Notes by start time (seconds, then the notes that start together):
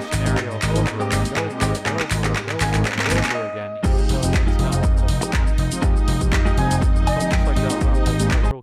Already playing: D#4 D#5
0.01 cabasa
0.12 G#1, muted clean electric guitar stroke, clap, open hi-hat, cabasa
0.26 G#1 G#3 A#3 C4 D#4 G4, muted clean electric guitar stroke, closed hi-hat, cabasa
0.37 G#2, muted clean electric guitar stroke, kick, clap, closed hi-hat, cabasa
0.51 cabasa
0.62 G#1 G#3 A#3 C4 D#4, clap, open hi-hat, cabasa
0.76 G#1, closed hi-hat, cabasa
0.87 G#2, kick, clap, closed hi-hat, cabasa
1.00 G#3 C4 G4, cabasa
1.12 G#1 G#3 A#3 C4 D#4 G4, clap, open hi-hat, cabasa
1.25 muted slap bass stroke, closed hi-hat, cabasa
1.36 G#2 G#3 C4 G#4, kick, clap, closed hi-hat, cabasa
1.50 G#3 A#3 C4 D#4 G4, cabasa
1.61 G#1 G#3 C4 G4, clap, open hi-hat, cabasa
1.75 closed hi-hat, cabasa
1.85 G#2 G#3 A#3 C4 D#4 G4 G#4, kick, clap, closed hi-hat, cabasa
2.00 muted slap bass stroke, clap, cabasa
2.10 G#1, muted clean electric guitar stroke, clap, open hi-hat, cabasa
2.24 G#1 G#3 A#3 C4 D#4 G4, muted clean electric guitar stroke, clap, closed hi-hat, cabasa
2.35 G#2, muted clean electric guitar stroke, kick, clap, closed hi-hat, cabasa
2.49 clap, cabasa
2.60 G#1 G#3 A#3 C4 D#4 G#5, clap, open hi-hat, cabasa
2.74 G#1, clap, closed hi-hat, cabasa
2.85 G#2, kick, clap, closed hi-hat, cabasa
2.92 clap
2.98 G#3 C4 A#4, clap, cabasa
3.04 clap
3.10 G#1 G#3 A#3 C4 D#4 G4 G#5, clap, open hi-hat, cabasa
3.17 clap
3.24 muted slap bass stroke, clap, closed hi-hat, cabasa
3.29 clap
3.35 D#5
3.84 F2 F3 G#3 C4 D#4 F4 G4 D#5, kick, closed hi-hat, crash, cabasa
3.98 cabasa
4.09 F1, open hi-hat
4.22 F1 F3 G#3 C4 D#4 G4, closed hi-hat, cabasa
4.34 F2, kick, clap, closed hi-hat, cabasa
4.47 G#3 D#4 F4 G4, cabasa
4.59 F1 F3 G#3 C4 D#4, open hi-hat
4.72 F1, closed hi-hat, cabasa
4.83 F2, muted clean electric guitar stroke, kick, closed hi-hat, cabasa
4.97 muted clean electric guitar stroke, cabasa
5.08 F1, open hi-hat
5.21 F3 G#3 C4 D#4 G4, muted clean electric guitar stroke, muted slap bass stroke, closed hi-hat, cabasa
5.33 F2 F3 G#3 C4 D#4 A#4, muted clean electric guitar stroke, kick, clap, closed hi-hat, cabasa
5.47 cabasa
5.58 F1, open hi-hat
5.71 F3 G#3 C4 D#4 F4, closed hi-hat, cabasa
5.82 F2 F3 G#3 C4 D#4 F4 G4, kick, closed hi-hat, cabasa
5.96 muted slap bass stroke, cabasa
6.08 F1, open hi-hat
6.21 F1 F3 G#3 C4 D#4 G4, kick, closed hi-hat, cabasa
6.32 F2, kick, clap, closed hi-hat, cabasa
6.45 G#3 D#4 F4 G4, cabasa
6.57 F1 F3 G#3 C4 D#4 G#5, open hi-hat
6.71 F1, closed hi-hat, cabasa
6.81 F2, muted clean electric guitar stroke, kick, closed hi-hat, cabasa
6.95 muted clean electric guitar stroke, cabasa
7.07 F1 D#5 G#5, open hi-hat
7.20 F3 G#3 C4 D#4 G4, muted clean electric guitar stroke, muted slap bass stroke, closed hi-hat, cabasa
7.31 F2 F3 G#3 C4 D#4 A#4 G5, muted clean electric guitar stroke, kick, clap, closed hi-hat, cabasa
7.45 cabasa
7.56 G#1 G#3 C4 D#4 G4 D#5, open hi-hat
7.69 G#3 A#3 C4 D#4 F4, closed hi-hat, cabasa
7.81 G#2 G#3 A#3 C4 D#4 G4, kick, closed hi-hat, cabasa
7.95 cabasa
8.06 G#1, open hi-hat
8.19 G#1 G#3 A#3 C4 D#4 G4, closed hi-hat, cabasa
8.31 G#2, kick, clap, closed hi-hat, cabasa
8.43 G#3 C4 D#4 G#4, cabasa